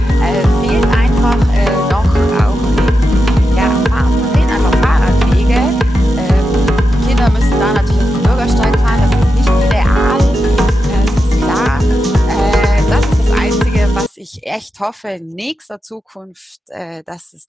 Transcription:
Already playing: A#3 C#4 F#4 G#4 A#4
0.09 C#4, kick
0.34 muted conga
0.44 G#1 F#3 A#3 C#4 F#4 G#4, kick, high conga, low conga
0.68 A#3, muted conga, djembe tone
0.82 G#1 F3 A#3 C#4 F#4 G#4, cross-stick, djembe slap, djembe tone, high conga, low conga
0.93 A#3, kick, cross-stick
1.08 low conga
1.17 G#1, muted conga, djembe tone, high conga
1.32 djembe slap
1.42 C#3, kick
1.56 G#1 C#4, muted conga
1.66 A#3 C#4 F#4 C#5, djembe slap, djembe tone
1.90 D#2 F#3, kick, cross-stick, muted conga
2.05 kick, high conga
2.15 A#3 C#4 F#4 G#4
2.29 F3, muted conga
2.39 G#1 G#3 B3 D#4 F#4 A#4, kick, high conga, low conga
2.63 muted conga, djembe tone
2.78 G#1 B3 D#4 F#4 A#4, cross-stick, djembe slap, high conga, low conga
2.88 D#3, kick, cross-stick
3.02 D#4, low conga
3.12 G#1, muted conga, high conga, djembe tone
3.27 djembe slap
3.37 G#3, kick, high conga
3.51 G#1, muted conga, high conga
3.61 B3 D#4 F#4 A#4, djembe tone
3.75 F#3
3.86 G#1 B3, kick, cross-stick, mid tom, muted conga
4.00 kick
4.24 muted conga
4.34 G#1 D#3 B3 D#4 F#4 A#4, kick, high conga, low conga
4.49 D#4
4.59 muted conga, djembe tone
4.73 G#1 B3 D#4 F#4 A#4, cross-stick, djembe slap, djembe tone, high conga, low conga
4.83 G#3, kick, cross-stick
4.98 low conga
5.07 G#1 B3, mid tom, muted conga, high conga, djembe tone
5.21 F#3, djembe slap
5.32 B3, kick
5.46 G#1, muted conga
5.56 djembe slap, djembe tone
5.81 G#1 D#3, kick, cross-stick, muted conga
5.95 D#4, kick, high conga
6.20 muted conga
6.30 G#1 F#3 A#3 C#4 F#4 G#4 A#4, kick, high conga, low conga
6.54 A#3, muted conga, djembe tone
6.68 G#1 F3 A#3 C#4 F#4 G#4, cross-stick, djembe slap, high conga, low conga
6.78 A#3, kick, cross-stick
6.93 low conga
7.02 G#1, muted conga, djembe tone, high conga
7.18 djembe slap
7.27 C#3, kick, high conga
7.41 G#1 C#4, muted conga, high conga
7.52 A#3 C#4 F#4 G#4, djembe tone
7.76 G#1 F#3, kick, cross-stick, mid tom, muted conga
7.90 kick
8.00 A#3
8.15 F3, muted conga
8.25 G#1 A#3 C#4 F#4 G#4 F#5, kick, high conga, low conga
8.49 muted conga, djembe tone
8.63 G#1 A#3 C#4 F#4 G#4, cross-stick, djembe slap, high conga, djembe tone, low conga
8.73 C#3, kick, cross-stick
8.88 C#4, low conga
8.98 G#1, mid tom, muted conga, high conga, djembe tone
9.12 mid tom, djembe slap
9.22 F#3, kick
9.37 G#1, muted conga, high conga
9.46 A#3 C#4 F#4 C#5, djembe slap, djembe tone
9.61 C#4
9.71 F#1 A#3, kick, cross-stick, muted conga
9.85 kick, high conga
9.96 A#3 C#4 F#4 G#4
10.10 muted conga
10.20 G#1 G#3 B3 D#4 F#4 A#4, kick, high conga, low conga, shaker
10.34 G#4, shaker
10.44 B3, muted conga, djembe tone
10.58 G#1 F#3 B3 D#4 F#4 A#4, cross-stick, djembe slap, high conga, low conga, shaker
10.69 B3, kick, cross-stick, shaker
10.83 low conga, shaker
10.93 G#1, muted conga, high conga, djembe tone
11.07 djembe slap, shaker
11.17 D#3, kick, high conga, shaker
11.31 G#1 D#4, muted conga, high conga, shaker
11.42 B3 D#4 F#4 A#4, djembe tone
11.55 shaker
11.65 G#1 G#3, kick, cross-stick, mid tom, muted conga, shaker
11.80 G#4, kick, shaker
11.91 B3
12.04 F#3, muted conga, shaker
12.15 G#1 B3 D#4 F#4 A#4, kick, high conga, low conga, shaker
12.29 shaker
12.39 muted conga, djembe tone
12.53 G#1 B3 D#4 F#4 A#4, cross-stick, djembe slap, djembe tone, high conga, low conga, shaker
12.64 D#3, kick, cross-stick, shaker
12.78 D#4, low conga, shaker
12.88 G#1, mid tom, muted conga, high conga, djembe tone
13.02 djembe slap, shaker
13.12 G#3, kick, shaker
13.26 G#1 G#4, muted conga, shaker
13.37 B3, djembe slap, djembe tone
13.51 F#3, shaker
13.61 G#1 B3, kick, cross-stick, muted conga
13.75 kick, high conga, shaker
13.99 muted conga, shaker

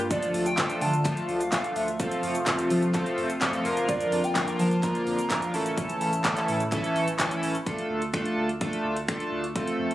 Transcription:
Already playing: G2 F4
0.10 D3 F3 A3 D4 F4 A4 D5, kick, closed hi-hat, shaker
0.23 closed hi-hat, shaker
0.34 D2, open hi-hat, shaker
0.46 G5, closed hi-hat, shaker
0.58 F3 A3 D4 F4 A4, kick, snare, clap, closed hi-hat, shaker
0.70 closed hi-hat, shaker
0.81 D3 A5, open hi-hat, shaker
0.93 closed hi-hat, shaker
1.05 F3 A3 D4 F4 A4 A5, kick, clap, closed hi-hat, shaker
1.17 closed hi-hat, shaker
1.29 D2, open hi-hat, shaker
1.41 F5, closed hi-hat, shaker
1.52 F3 A3 D4 F4 A4, kick, snare, clap, closed hi-hat, shaker
1.64 closed hi-hat, shaker
1.76 D2 E5, open hi-hat, shaker
1.88 closed hi-hat, shaker
2.00 C3 F3 A3 C4 F4 A4 F5, kick, closed hi-hat, shaker
2.12 closed hi-hat, shaker
2.23 F2, open hi-hat, shaker
2.35 closed hi-hat, shaker
2.47 F3 A3 C4 F4 A4, kick, snare, clap, closed hi-hat, shaker
2.59 closed hi-hat, shaker
2.70 F3, open hi-hat, shaker
2.82 closed hi-hat, shaker
2.94 F3 A3 C4 F4 A4, kick, clap, closed hi-hat, shaker
3.06 closed hi-hat, shaker
3.18 F2, open hi-hat, shaker
3.30 closed hi-hat, shaker
3.41 F3 A3 C4 F4 A4, kick, snare, clap, closed hi-hat, shaker
3.53 closed hi-hat, shaker
3.65 F2 D3 F3 A#3 D4 F4 A#4, open hi-hat, shaker
3.77 closed hi-hat, shaker
3.89 D5, kick, closed hi-hat, shaker
4.01 closed hi-hat, shaker
4.12 F2, open hi-hat, shaker
4.24 G5, closed hi-hat, shaker
4.36 F3 A#3 D4 F4 A#4, kick, snare, clap, closed hi-hat, shaker
4.48 closed hi-hat, shaker
4.59 F3 A5, open hi-hat, shaker
4.71 closed hi-hat, shaker
4.83 F3 A#3 D4 F4 A#4 A#5, kick, clap, closed hi-hat, shaker
4.95 closed hi-hat, shaker
5.07 F2, open hi-hat, shaker
5.19 closed hi-hat, shaker
5.30 F3 A#3 D4 F4 A#4, kick, snare, clap, closed hi-hat, shaker
5.42 closed hi-hat, shaker
5.54 A1 C#3 E3 A3 C#4 E4 A4 A5, open hi-hat, shaker
5.66 closed hi-hat, shaker
5.78 kick, closed hi-hat, shaker
5.89 closed hi-hat, shaker
6.01 A1, open hi-hat, shaker
6.13 closed hi-hat, shaker
6.24 E3 A3 C#4 E4 A4, kick, snare, clap, closed hi-hat, shaker
6.37 clap, closed hi-hat, shaker
6.48 A2, open hi-hat, shaker
6.60 closed hi-hat, shaker
6.72 E3 A3 C#4 E4 A4, kick, clap, closed hi-hat, shaker
6.84 closed hi-hat, shaker
6.96 A1, open hi-hat, shaker
7.08 closed hi-hat, shaker
7.19 E3 A3 C#4 E4 A4, kick, snare, clap, closed hi-hat, shaker
7.31 closed hi-hat, shaker
7.43 A1, open hi-hat, shaker
7.55 closed hi-hat, shaker
7.66 A3 D4 F4 A4, kick, closed hi-hat
7.78 closed hi-hat
7.90 D2
8.02 closed hi-hat
8.14 A3 D4 F4 A4, finger snap, kick, closed hi-hat
8.26 closed hi-hat
8.37 D2
8.49 closed hi-hat
8.61 A3 D4 F4 A4, kick, closed hi-hat
8.73 closed hi-hat
8.85 D2
8.97 closed hi-hat
9.08 A3 D4 F4 A4, finger snap, kick, closed hi-hat
9.20 closed hi-hat
9.32 D2
9.44 closed hi-hat
9.56 A3 C4 F4 A4, kick, closed hi-hat
9.67 closed hi-hat
9.79 F2
9.91 closed hi-hat

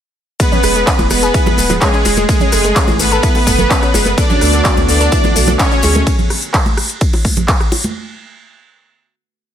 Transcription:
0.40 G#3 B3 B4, kick, closed hi-hat, ride, maracas
0.52 C#4, closed hi-hat, low conga, maracas
0.63 E1 G#3, cross-stick, open hi-hat, maracas
0.76 G#3, closed hi-hat, maracas
0.87 C#4, kick, clap, closed hi-hat, ride, maracas
0.99 E1 E3, closed hi-hat, high conga, maracas
1.10 E1 G#3 B3 B4, cross-stick, open hi-hat, maracas
1.23 G#4, closed hi-hat, maracas
1.34 E4, kick, closed hi-hat, ride, maracas
1.46 G#3, closed hi-hat, high bongo, low conga, maracas
1.57 D1 G#3, open hi-hat, high conga, maracas
1.70 G#3, closed hi-hat, high bongo, low conga, maracas
1.81 G#3 C#4 G#4, kick, clap, closed hi-hat, ride, maracas
1.93 C#4, closed hi-hat, maracas
2.05 E1 G#3, open hi-hat, high bongo, maracas
2.17 G#3, closed hi-hat, high conga, maracas
2.29 G#3 A3 G#4, kick, closed hi-hat, ride, maracas
2.40 C#4, closed hi-hat, low conga, maracas
2.52 F#1 A3, cross-stick, open hi-hat, maracas
2.64 A3, closed hi-hat, maracas
2.76 C#4, kick, clap, closed hi-hat, ride, maracas
2.88 G#1 E3, closed hi-hat, high conga, maracas
2.99 G#1 A3 B3 B4, open hi-hat, maracas
3.12 A4, closed hi-hat, maracas
3.23 E4, kick, closed hi-hat, ride, maracas
3.35 A3, open hi-hat, high bongo, maracas
3.47 F#1 A3, kick, open hi-hat, high conga, maracas
3.58 A3, closed hi-hat, low conga, maracas
3.70 C#4, kick, clap, closed hi-hat, ride, maracas
3.83 C#4, cross-stick, closed hi-hat, maracas
3.94 F#1 G#3, open hi-hat, high bongo, maracas
4.05 A3, closed hi-hat, high conga, maracas
4.18 D3 A3 B3 D4 F#4 D5, kick, closed hi-hat, ride, maracas
4.30 C#4, closed hi-hat, low conga, maracas
4.41 D2 A3, cross-stick, open hi-hat, maracas
4.53 A3, closed hi-hat, maracas
4.65 C#4, kick, clap, closed hi-hat, ride, maracas
4.77 D2 E3, closed hi-hat, high conga, maracas
4.89 D2 A3 D4 D5, open hi-hat, maracas
5.01 A4, closed hi-hat, maracas
5.12 E4, kick, closed hi-hat, ride, maracas
5.24 A3, closed hi-hat, high bongo, low conga, maracas
5.36 B1 A3, open hi-hat, high conga, maracas
5.47 A3, closed hi-hat, high bongo, low conga, maracas
5.59 C#4 C#5, kick, clap, closed hi-hat, ride, maracas
5.72 C#4, closed hi-hat, maracas
5.83 D2 G#3, open hi-hat, high bongo, maracas
5.95 A3, closed hi-hat, high conga, maracas
6.07 kick, closed hi-hat, ride
6.19 closed hi-hat, low conga
6.30 cross-stick, open hi-hat
6.42 closed hi-hat
6.54 kick, clap, closed hi-hat, ride
6.66 closed hi-hat, high conga
6.77 cross-stick, open hi-hat
6.90 closed hi-hat
7.01 kick, closed hi-hat, ride
7.13 open hi-hat, high bongo
7.25 kick, open hi-hat, high conga
7.37 closed hi-hat, low conga
7.48 kick, clap, closed hi-hat, ride
7.60 cross-stick, closed hi-hat
7.72 open hi-hat, high bongo
7.84 closed hi-hat, high conga

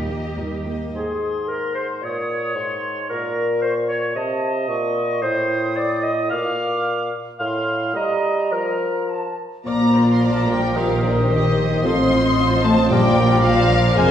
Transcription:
Already playing: D#2 G4 D#5
0.10 A#3 G4 D#5
0.37 D#2 G3 D#4 A#4
0.66 A#3 G4 D#5
0.94 G#2 G#4 C6
1.48 A#4
1.75 C5
2.02 A#2 C#5 D#6
2.55 G#2 C6
3.09 A#2 A#4 C#6
3.62 C5
3.88 C#5
4.15 C3 D#5 A5
4.68 A#2 C#6
5.22 A2 C5 D#6
5.76 D5
6.02 D#5
6.30 A#2 F5 D6
7.39 A2 F5 C6
7.94 G3 D#5 A#5
8.52 F3 A#4
9.10 A5
9.65 A#1 A#2 F3 A#3 F4 A#4 D5 A#5 D6
9.94 C5
10.13 C6
10.22 D5 A#5
10.31 A5
10.40 A#5
10.49 G3 A#4 G5
10.74 D#3 F3 G4 C5 F5 D#6
11.02 D3 D5
11.29 D#3 G4 D#5
11.83 A1 A2 F3 C4 F4 A4 D#5 C6
12.12 C5
12.64 A3 A5
12.88 A#1 A#2 G3 A#4 D5 G5 D6
13.18 A#4
13.43 F3 C5 F5
13.71 D5
13.95 F1 F2 G#3 F4 G#4 A#4 C5 G#5 F6

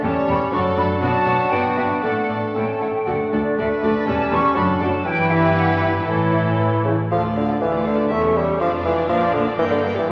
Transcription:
0.03 E1 E2 G3 A3 C#4 G4 A4 C#5 A5
0.28 E1 E2 A3 C#4 G4 A4 B5
0.52 F#1 F#2 F#3 A3 D4 F#4 A4 D5 C#6
0.76 F#1 F#2 A3 D4 F#4 D5 B5
1.01 B1 B2 F#3 B3 D4 F#4 D5 A5
1.26 B1 B2 B3 D4 F#4 D5
1.51 G1 G2 B3 D4 G4 D5 G5
1.77 G1 G2 B3 D4 G4 D5 E5
2.02 A1 A2 A3 D4 A4 D5 F#5
2.29 A1 A2 A3 D4 A4 D5
2.55 A1 A2 A3 C#4 E4 A4 C#5 G5
2.69 A5
2.81 A1 A2 A3 E4 A4 C#5 F#5
2.94 G5
3.06 D2 A3 D4 F#4 A4 D5 F#5
3.32 D2 A3 D4 F#4 A4 D5
3.57 D2 A3 F#4 A4 B4 D5 E5
3.82 D2 A3 D4 F#4 A4 D5
4.06 E1 E2 G3 A3 C#4 G4 A4 C#5 A5
4.31 E1 E2 G3 A3 C#4 G4 A4 C#5 C#6
4.55 F#1 F#2 F#3 A3 D4 F#4 A4 D5 B5
4.80 F#1 F#2 F#3 A3 D4 F#4 A4 D5 A5
5.03 G1 G2 E3 E4 G4 B4 G5
5.29 E3 E4 E5
5.57 F#5
5.80 E3 E4 E5
6.05 A1 A2 E3 E4 A4 C#5
6.32 E3 E4
6.59 E3
6.85 C#3 E3 E4
7.11 D2 F3 D4 A4 F5
7.23 F4 D5
7.35 D3 D4 A4 F5
7.48 F4 D5
7.60 D2 E3 A3 D4 A4 F5
7.72 F4 D5
7.85 D3 D4 A4 F5
7.97 F4 D5
8.10 E1 E2 A3 C#4 E4 A4 E5
8.23 G4 C#5
8.35 G3 E4 A4 E5
8.46 G4 C#5
8.58 F1 F2 F3 D4 A4 F5
8.71 F4 D5
8.84 E3 D4 A4 F5
8.96 F4 D5
9.08 A#1 A#2 F3 D4 A#4 F5
9.21 F4 D5
9.33 D3 D4 A#4 F5
9.46 F4 D5
9.58 G1 G2 E3 A#3 D4 A#4 G5
9.70 D3 G4 D5
9.83 D4 A#4 G5
9.95 E3 G4 D5

